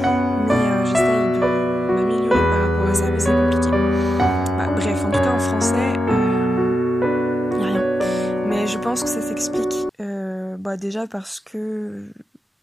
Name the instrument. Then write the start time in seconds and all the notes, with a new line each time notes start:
grand piano
Already playing: F#2 B3 C#4 F#5 G5
0.04 B3 F#5
0.50 B2 D5
0.95 F#4 E5
1.42 B4 D5
1.89 F#4
2.31 E2 B4
2.81 G3
3.26 B3 C#5
3.73 G3 D5
4.20 F#2 F#5
4.67 D4
5.12 F#2 C#5
5.61 A#3
6.07 B2 A4
6.57 F#4
7.02 D4 B4
7.51 F#4
7.75 C#5
8.00 F#3 D5
8.50 F#4
9.02 D4
9.54 F#4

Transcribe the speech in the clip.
Mais euh, j'essaye de m'améliorer par rapport à ça, mais c'est compliqué. Bah, bref, en tout cas en français, il euh, n'y a rien. Mais je pense que ça s'explique euh, bah, déjà parce que...